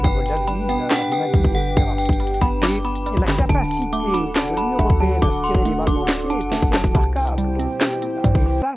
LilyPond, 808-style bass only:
\new Staff \with { instrumentName = "808-style bass" } { \clef bass \time 4/4 \key d \mixolydian \tempo 4 = 139 g,,4.~ g,,16 r4 r16 d,16 g,,8. | g,,8. g,,8. g,,4.~ g,,16 g,,8 g,,16 | d,,2~ d,,16 e,,16. d,,16. d,,16 d,8. | d,,8. d,,8 e,,16 d,,4~ d,,16 fis,,16 d,,16 fis,,8 d,,16 |
c,4.~ c,16 r4 r16 g,16 c,8. | }